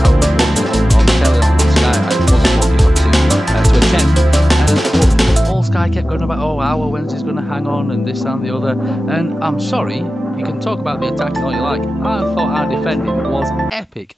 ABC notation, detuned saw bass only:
X:1
M:4/4
L:1/16
Q:1/4=175
K:Am
V:1 name="Detuned saw bass" clef=bass
D,,6 G,, z A,,,4- A,,, D,,3 | D,,6 G,, z2 F,,2 D,, A,,,3 C,, | D,,6 G,, z A,,,4- A,,, D,,3 | D,,6 G,, z2 F,,2 A,,,4- A,,, |
z16 | z16 | z16 | z16 |
z16 | z16 |]